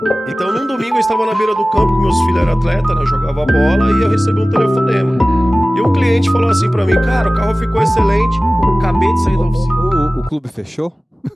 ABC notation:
X:1
M:4/4
L:1/16
Q:1/4=140
K:Em
V:1 name="Celesta"
g'3 ^d' e'4 a2 b2 c'2 a2 | b3 a b4 z2 ^d'2 e'2 z2 | g'3 ^d' e'4 z2 d'2 e'2 z2 | b3 a b4 z2 ^d'2 e'2 z2 |
g'3 ^d' e'4 a2 b2 c'2 a2 | b3 a b4 z2 ^d'2 e'2 z2 |]
V:2 name="Grand piano"
[A,Gc]16 | [G,EF]16 | [C,G,E]8- [C,G,E]2 [C,G,F]6 | [B,,F,E]16 |
[A,Gc]16 | [G,EF]16 |]
V:3 name="808-style bass" clef=bass
z16 | E,,,3 E,,3 E,,,8- E,,,2 | C,,4- C,, G,,4- G,, C,6 | B,,,3 ^D,, z2 F,,6- F,, B,,3/2 F,,3/2 |
A,,,8 E, A,,, A,,,4 E,, A,,, | E,,,3 E,,3 E,,,8- E,,,2 |]